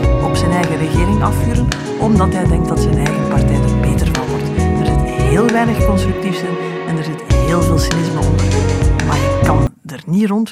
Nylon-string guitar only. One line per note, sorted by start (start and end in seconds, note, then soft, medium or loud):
0.04 0.95 C#5 loud
0.96 1.89 B4 loud
1.86 2.13 G#4 medium
2.16 2.72 F#4 loud
2.77 3.07 G#4 medium
3.07 3.54 C#5 medium
3.54 4.14 B4 medium
4.14 4.19 A#4 medium
4.28 4.59 G#4 medium
4.58 4.89 F#4 medium
4.88 4.96 E4 medium
5.19 5.75 G#4 medium
5.79 6.07 C#5 medium
7.32 7.88 C#5 medium
7.92 8.53 B4 loud
8.53 9.00 A#4 medium
9.00 9.12 G#4 medium
9.12 9.67 C#5 loud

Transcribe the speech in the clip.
op zijn eigen regering afvuren, omdat hij denkt dat zijn eigen partij er beter van wordt. Er zit heel weinig constructiefs in en er zit heel veel cynisme onder. Maar je kan er niet rond.